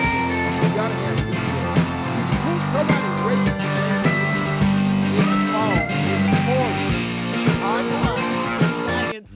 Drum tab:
HH |x-x-x-x-x-x-x-x-|x-x-x-x-x-x-x-x-|x-x-x-x-x-x-x-x-|x-x-x-x-x-x-x-x-|
SD |----o-------o---|----o-------o---|----o-------o---|----o--o----o---|
BD |o-------o-------|o-------o-------|o-------o-------|o-------o-------|